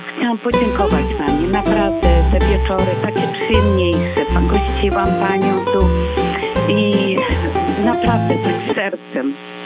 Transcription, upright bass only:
0.51 C2
1.27 G1
2.02 C2
2.78 A2
3.53 F2
4.28 C2
5.04 G2
5.80 D2
6.55 A2
7.30 E2
8.05 A2

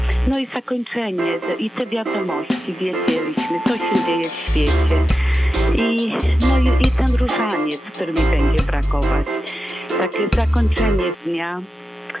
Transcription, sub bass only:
Already playing: B1
4.47 A1
4.68 D2
5.11 C2
5.56 A1
6.22 D2
6.43 C2
6.85 B1
8.18 A1
8.59 G1
10.33 D2
10.78 G1

